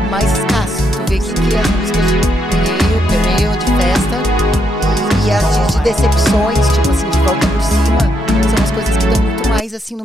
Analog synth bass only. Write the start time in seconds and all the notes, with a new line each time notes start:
0.21 A1
0.50 A2
0.79 A1
1.08 E1
1.37 E1
1.65 E1
1.94 E1
2.08 E1
2.23 E1
2.52 E1
2.81 E2
3.09 E1
3.38 G#1
3.67 G#1
3.96 G#1
4.25 G#1
4.39 G#1
4.54 G#1
4.82 G#1
5.11 G#2
5.40 G#1
5.69 C#2
5.98 C#2
6.27 C#2
6.56 C#2
6.70 C#2
6.84 C#2
7.14 C#2
7.42 G#1
7.71 C#2
8.00 A1
8.29 A1
8.58 A1
8.86 A1
9.01 A1
9.15 A1
9.44 A1